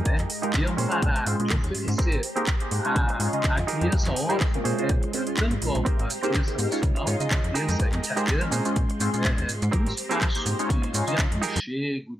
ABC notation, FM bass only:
X:1
M:4/4
L:1/16
Q:"Swing 16ths" 1/4=124
K:Bbdor
V:1 name="FM bass" clef=bass
F,, F,, z4 B,, z B,, z A,, B,, B,, E,, A,, A,, | A,,, A,,, z4 A,, z D, z A,, D, D, F,, z F,, | z F,, z4 B,, z B,, z4 G,, B,,, B,,, | z A,,, z4 A,, z D, z A,, D, D, F,, z F,, |
z F,, z4 B,, z B,, z A,, B,, B,, E,, A,, A,, | A,,, A,,, z4 A,, z D, z A,, D, D, F,, z F,, |]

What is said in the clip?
né? De amparar, de oferecer à, criança órfã na época, tanto à criança nacional como à criança italiana, é, é, um espaço de, de aconchego,